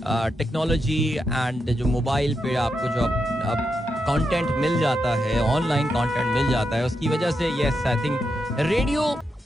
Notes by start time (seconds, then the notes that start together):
0.10 taiko low-mid, taiko high
0.39 taiko low-mid
0.55 taiko high
0.68 taiko, taiko low-mid, taiko mid, taiko high
0.84 taiko low-mid, taiko mid
0.98 taiko low-mid, taiko mid, taiko high
1.13 taiko high
1.26 taiko low-mid, taiko mid, taiko high
1.57 taiko high
1.70 taiko low-mid, taiko mid, taiko high
1.84 taiko, taiko low-mid, taiko mid, taiko high
1.99 taiko low-mid, taiko mid
2.13 taiko low-mid, taiko mid, taiko high
2.28 taiko low-mid, taiko mid, taiko high
2.37 E5
2.44 C5, taiko high
2.73 E5, taiko high
2.87 taiko high
3.01 E5, taiko, taiko high
3.15 taiko low-mid
3.31 taiko high
3.44 F5, taiko low-mid, taiko high
3.59 taiko rim, taiko high
3.82 F5
3.88 E5, taiko rim, taiko high
4.17 C5, taiko, taiko low-mid, taiko high
4.46 taiko high
4.61 taiko high
4.74 taiko low-mid, taiko high
5.18 taiko high
5.32 B4, taiko, taiko high
5.40 C5
5.46 B4, taiko mid
5.62 A4, taiko high
5.75 taiko mid, taiko high
5.90 B4, taiko rim, taiko high
6.19 taiko rim, taiko high
6.47 taiko, taiko mid, taiko high
6.77 taiko high
6.92 taiko high
7.05 A4, taiko mid, taiko high
7.28 C5
7.35 B4
7.49 taiko high
7.57 C5
7.63 B4, taiko, taiko low-mid, taiko high
7.92 taiko low-mid, taiko high
8.07 C5, taiko high
8.21 B4, taiko low-mid, taiko high
8.36 taiko low-mid
8.50 E4, taiko low-mid, taiko high
8.64 taiko high
8.78 taiko, taiko low-mid, taiko high
9.08 taiko high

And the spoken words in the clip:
टेक्नोलॉजी एंड जो मोबाइल पे आपको जो अब अब कंटेंट मिल जाता है ऑनलाइन कंटेंट मिल जाता है उसकी वजह से यस आई थिंक रेडियो